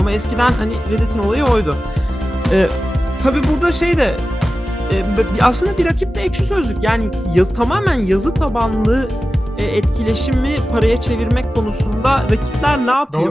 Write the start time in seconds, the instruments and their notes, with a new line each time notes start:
Already playing: analog synth pad A3 D4 F4 F5
0.00 analog synth pad C5
0.12 analog synth bass D2, snare, closed hi-hat
0.24 analog synth bass D2, open hi-hat
0.36 analog synth bass D2, closed hi-hat
0.49 analog synth bass D1, kick, snare, clap, closed hi-hat
0.61 analog synth bass D2, closed hi-hat
0.73 analog synth bass D2, open hi-hat
0.86 analog synth bass D2, closed hi-hat
0.98 analog synth bass D2, kick, closed hi-hat
1.10 analog synth bass D2, closed hi-hat
1.23 analog synth bass D2, open hi-hat
1.35 analog synth bass D2, closed hi-hat
1.47 analog synth bass D2, kick, snare, clap, closed hi-hat
1.59 analog synth bass D2, closed hi-hat
1.72 analog synth bass D2, open hi-hat
1.84 analog synth bass D1, closed hi-hat
1.96 analog synth bass C2, analog synth pad G3 C4 E4 E5, kick, closed hi-hat
2.09 analog synth bass C2, closed hi-hat
2.21 analog synth bass C2, open hi-hat
2.33 analog synth bass C2, closed hi-hat
2.46 analog synth bass G1, kick, snare, clap, closed hi-hat
2.58 analog synth bass C2, closed hi-hat
2.70 analog synth bass C2, clap, open hi-hat
2.83 analog synth bass C2, closed hi-hat
2.95 analog synth bass C2, kick, closed hi-hat
3.07 analog synth bass C2, closed hi-hat
3.19 analog synth bass C2, open hi-hat
3.32 analog synth bass C2, closed hi-hat
3.44 analog synth bass C2, kick, snare, clap, closed hi-hat
3.56 analog synth bass C2, closed hi-hat
3.69 analog synth bass C2, open hi-hat
3.81 analog synth bass G1, closed hi-hat
3.93 analog synth bass A#1, analog synth pad A#3 D4 F4 C5 F5, kick, closed hi-hat
4.06 analog synth bass A#1, snare, closed hi-hat
4.18 analog synth bass A#1, open hi-hat
4.30 analog synth bass A#1, closed hi-hat
4.42 analog synth bass A#2, kick, snare, clap, closed hi-hat
4.55 analog synth bass A#1, closed hi-hat
4.67 analog synth bass A#1, open hi-hat
4.79 analog synth bass A#1, closed hi-hat
4.92 analog synth bass A#1, kick, closed hi-hat
5.04 analog synth bass A#1, closed hi-hat
5.16 analog synth bass A#1, open hi-hat
5.28 analog synth bass A#1, closed hi-hat
5.41 analog synth bass A#1, kick, snare, clap, closed hi-hat
5.53 analog synth bass A#1, closed hi-hat
5.65 analog synth bass A#1, snare, open hi-hat
5.78 analog synth bass A#1, snare, closed hi-hat
5.90 analog synth bass A#1, analog synth pad A#3 C4 F4 C5 F5, kick, closed hi-hat, mid tom
6.02 analog synth bass A#1, closed hi-hat
6.14 analog synth bass A#1, open hi-hat
6.27 analog synth bass A#1, closed hi-hat, mid tom
6.39 analog synth bass A#2, kick, closed hi-hat
6.51 analog synth bass A#1, closed hi-hat
6.64 analog synth bass A#1, open hi-hat, mid tom
6.76 analog synth bass A#1, closed hi-hat
6.88 analog synth bass A#1, kick, closed hi-hat, mid tom
7.00 analog synth bass A#1, closed hi-hat
7.13 analog synth bass A#1, open hi-hat
7.25 analog synth bass A#1, closed hi-hat
7.37 analog synth bass A#1, kick, closed hi-hat
7.50 analog synth bass A#1, closed hi-hat
7.62 analog synth bass A#1, open hi-hat, mid tom
7.74 analog synth bass A#2, closed hi-hat
7.86 analog synth bass G1, analog synth pad A#3 D4 G4 A4 D5, kick, closed hi-hat, mid tom
7.99 analog synth bass G1, closed hi-hat
8.11 analog synth bass G1, open hi-hat
8.23 analog synth bass G1, closed hi-hat
8.36 analog synth bass G2, kick, closed hi-hat
8.48 analog synth bass G1, closed hi-hat
8.60 analog synth bass G1, open hi-hat, mid tom
8.73 analog synth bass G1, closed hi-hat
8.85 analog synth bass G1, kick, closed hi-hat, mid tom
8.97 analog synth bass G1, closed hi-hat
9.09 analog synth bass G1, open hi-hat
9.22 analog synth bass G1, closed hi-hat, mid tom
9.34 analog synth bass G1, kick, closed hi-hat
9.46 analog synth bass G1, closed hi-hat
9.58 analog synth bass G1, open hi-hat, mid tom
9.71 analog synth bass G2, closed hi-hat
9.83 analog synth bass D2, analog synth pad C4 F4, kick, closed hi-hat, mid tom
9.95 analog synth bass D2, closed hi-hat
10.08 analog synth bass D2, open hi-hat, mid tom
10.20 analog synth bass D2, closed hi-hat
10.32 analog synth bass D1, kick, closed hi-hat, mid tom
10.45 analog synth bass D2, closed hi-hat
10.57 analog synth bass D2, open hi-hat, mid tom
10.69 analog synth bass D2, closed hi-hat
10.82 analog synth bass D2, kick, closed hi-hat, mid tom
10.94 analog synth bass D2, closed hi-hat
11.06 analog synth bass D2, open hi-hat, mid tom
11.19 analog synth bass D2, closed hi-hat
11.31 analog synth bass D2, kick, closed hi-hat, mid tom
11.43 analog synth bass D2, closed hi-hat
11.55 analog synth bass D2, open hi-hat, mid tom
11.68 analog synth bass D1, closed hi-hat
11.80 analog synth bass B1, analog synth pad B3 D#4 F#4 D#5, kick, closed hi-hat, mid tom
11.92 analog synth bass B1, closed hi-hat, mid tom
12.05 analog synth bass B1, open hi-hat, mid tom
12.17 analog synth bass B1, closed hi-hat, mid tom
12.29 analog synth bass F#1, kick, closed hi-hat, mid tom
12.42 analog synth bass B1, closed hi-hat, mid tom
12.54 analog synth bass B1, open hi-hat, mid tom
12.66 analog synth bass B1, closed hi-hat, mid tom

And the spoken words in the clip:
ama eskiden hani Reddit'in olayı oydu. Ee, tabii burada şey de e, aslında bir rakip de ekşi sözlük. Yani yaz, tamamen yazı tabanlı e, etkileşimi paraya çevirmek konusunda rakipler ne yapıyor?